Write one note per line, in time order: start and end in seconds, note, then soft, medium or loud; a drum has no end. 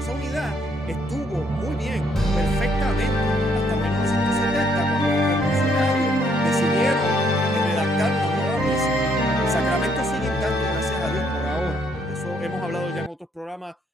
0.00 0.30 D2 medium
0.00 2.10 D3 medium
0.00 1.84 A3 medium
0.00 2.12 A3 soft
0.00 0.19 D4 medium
0.00 1.28 D4 medium
0.00 1.78 F#4 medium
0.00 0.19 A4 medium
0.00 2.17 A4 soft
0.00 0.18 D5 medium
0.00 1.29 D5 medium
0.00 0.18 A5 medium
0.06 0.14 D3 medium
0.15 0.22 D3 medium
0.15 0.40 A4 medium
0.15 0.40 F#5 soft
0.19 0.41 F#4 soft
0.19 0.41 D5 medium
0.23 0.30 D3 medium
0.31 0.38 D3 medium
0.38 1.18 D2 medium
0.38 0.46 D3 medium
0.38 0.62 D4 medium
0.38 0.62 A4 medium
0.38 0.60 D5 medium
0.38 0.60 A5 medium
0.47 0.54 D3 medium
0.55 0.62 D3 medium
0.60 0.69 D3 medium
0.60 0.86 F#4 medium
0.60 0.84 A4 medium
0.60 0.86 D5 soft
0.60 0.84 F#5 medium
0.71 0.77 D3 medium
0.79 0.85 D3 medium
0.83 0.93 D3 medium
0.83 1.07 D4 soft
0.83 1.07 A4 medium
0.83 1.06 D5 medium
0.83 1.06 A5 medium
0.94 1.01 D3 medium
1.02 1.09 D3 medium
1.07 1.17 D3 medium
1.07 1.29 F#4 medium
1.07 1.29 A4 soft
1.07 1.29 D5 medium
1.07 1.29 F#5 soft
1.18 1.25 D3 medium
1.26 2.06 D2 medium
1.26 1.33 D3 medium
1.26 1.50 A4 medium
1.26 1.48 D5 medium
1.26 1.48 A5 medium
1.30 1.50 D4 medium
1.34 1.41 D3 medium
1.42 1.48 D3 medium
1.49 1.56 D3 medium
1.49 1.73 F#4 medium
1.49 1.72 A4 medium
1.49 1.73 D5 soft
1.49 1.73 F#5 medium
1.57 1.64 D3 medium
1.65 1.71 D3 medium
1.72 1.79 D3 medium
1.72 1.95 D4 medium
1.72 1.95 A4 medium
1.72 1.94 D5 medium
1.72 1.94 A5 medium
1.81 1.87 D3 medium
1.88 1.95 D3 medium
1.93 2.02 D3 loud
1.93 2.16 F#4 medium
1.93 2.15 A4 medium
1.93 2.16 D5 medium
1.93 2.15 F#5 medium
2.03 2.11 D3 loud
2.12 3.35 G2 loud
2.12 5.37 G2 loud
2.12 2.93 G3 medium
2.12 3.75 D4 medium
2.12 2.95 G4 loud
2.12 3.01 A#4 medium
2.12 3.75 D5 medium
2.12 2.94 G5 loud
2.16 3.78 G2 medium
2.16 3.76 G3 medium
2.16 2.95 G3 loud
2.16 3.76 G4 medium
2.16 3.76 G5 medium
2.16 concert bass drum medium
2.16 crash medium
2.45 4.06 D3 medium
2.72 3.52 D4 medium
2.98 3.79 A3 medium
2.98 3.78 A3 medium
2.98 4.59 G4 medium
2.98 3.80 A4 loud
2.98 3.80 C5 loud
2.98 3.79 A5 loud
3.25 4.86 A#4 medium
3.53 4.32 D4 medium
3.78 5.40 G2 medium
3.78 5.37 G3 medium
3.78 5.00 A#3 loud
3.78 5.01 A#3 medium
3.78 5.37 D4 medium
3.78 5.38 G4 medium
3.78 5.01 A#4 loud
3.78 5.03 D5 loud
3.78 5.37 D5 medium
3.78 5.37 G5 medium
3.78 5.00 A#5 loud
4.07 5.44 D3 medium
4.33 5.13 D4 medium
4.60 6.19 G4 medium
4.87 8.61 A#4 medium
4.99 5.40 D4 loud
4.99 5.42 D4 loud
4.99 5.42 D5 loud
4.99 5.42 F5 loud
4.99 5.41 D6 loud
5.14 5.92 D4 medium
5.41 6.56 G2 loud
5.41 6.98 G2 medium
5.41 8.54 G2 loud
5.41 6.19 G3 medium
5.41 6.19 C4 loud
5.41 6.19 D4 medium
5.41 6.19 G4 medium
5.41 6.19 C5 loud
5.41 6.19 D5 medium
5.41 5.93 D#5 loud
5.41 6.19 G5 medium
5.41 6.19 C6 loud
5.67 7.25 D3 medium
6.19 7.75 G3 loud
6.19 6.99 A#3 loud
6.19 7.00 A#3 loud
6.19 7.75 D4 medium
6.19 7.76 G4 medium
6.19 7.75 G4 loud
6.19 7.00 A#4 loud
6.19 7.01 D5 loud
6.19 7.75 D5 loud
6.19 7.75 G5 loud
6.19 7.00 A#5 loud
6.47 7.50 D4 medium
6.72 8.30 G3 medium
6.97 8.60 G2 medium
6.97 7.76 A3 loud
6.97 7.78 A4 loud
6.97 7.80 C5 loud
6.97 7.75 A5 loud
7.01 7.78 A3 loud
7.26 8.61 D3 medium
7.52 8.03 D4 medium
7.77 8.37 G3 loud
7.77 8.36 G3 loud
7.77 8.56 G3 medium
7.77 8.56 D4 medium
7.77 8.55 G4 medium
7.77 9.37 G4 medium
7.77 8.37 G4 loud
7.77 8.39 A#4 loud
7.77 8.29 D5 medium
7.77 8.37 G5 loud
7.77 8.29 G5 medium
8.04 8.60 D4 medium
8.31 9.90 G3 medium
8.37 8.57 A#3 loud
8.37 8.57 A#4 medium
8.37 8.58 D5 loud
8.37 8.57 A#5 loud
8.55 10.19 C2 loud
8.55 10.22 C3 medium
8.55 10.16 G3 loud
8.55 9.16 C4 loud
8.55 9.18 C4 loud
8.55 10.19 D#4 medium
8.55 10.16 G4 loud
8.55 9.18 C5 loud
8.55 9.20 D#5 loud
8.55 10.15 D#5 loud
8.55 10.15 G5 loud
8.55 9.16 C6 loud
8.85 10.23 C4 medium
9.12 9.63 D#4 medium
9.17 9.37 A#3 loud
9.17 9.38 A#3 loud
9.17 9.38 A#4 loud
9.17 9.38 D5 loud
9.17 9.38 A#5 loud
9.37 9.57 A3 loud
9.37 9.58 A3 loud
9.37 10.75 G4 medium
9.37 9.58 A4 loud
9.37 9.60 C5 loud
9.37 9.58 A5 loud
9.56 9.77 C4 medium
9.56 9.78 C4 medium
9.56 9.78 C5 medium
9.56 9.80 D#5 medium
9.56 9.78 C6 loud
9.64 10.22 D#4 medium
9.74 9.96 A#3 medium
9.74 10.00 D5 medium
9.78 9.98 A#3 medium
9.78 9.98 A#4 medium
9.78 9.98 A#5 loud
9.96 10.18 G3 medium
9.96 10.19 G3 medium
9.96 10.20 G4 medium
9.96 10.17 A#4 medium
9.96 10.20 G5 medium
10.16 11.08 C#3 medium
10.16 11.46 A3 medium
10.16 11.45 A3 medium
10.16 11.04 E4 medium
10.16 11.49 C#5 loud
10.16 11.06 G5 medium
10.16 11.48 A5 loud
10.20 11.03 C#2 medium
10.20 11.05 A3 medium
10.20 11.03 G4 medium
10.20 11.48 A4 loud
10.20 11.06 E5 medium
10.47 11.98 A3 medium
10.76 11.08 E4 soft
10.76 11.08 G4 soft
11.04 11.95 D2 medium
11.04 11.98 D3 medium
11.04 11.93 C4 medium
11.04 11.93 D4 medium
11.04 11.92 F#4 medium
11.04 11.94 C5 medium
11.04 11.94 F#5 medium
11.33 11.98 C4 soft
11.45 11.78 F#3 medium
11.45 11.94 F#3 medium
11.45 11.95 F#4 medium
11.45 11.93 A4 medium
11.45 11.94 F#5 medium
11.63 12.58 D4 soft
11.63 11.98 F#4 soft
11.92 13.06 G2 medium
11.92 13.06 G3 medium
11.92 13.06 A#3 medium
11.92 13.06 D4 medium
11.92 13.06 G4 medium
11.92 13.06 A#4 medium
11.92 13.06 G5 medium
12.27 13.06 D3 soft
12.59 13.06 D4 soft
12.90 13.06 G4 soft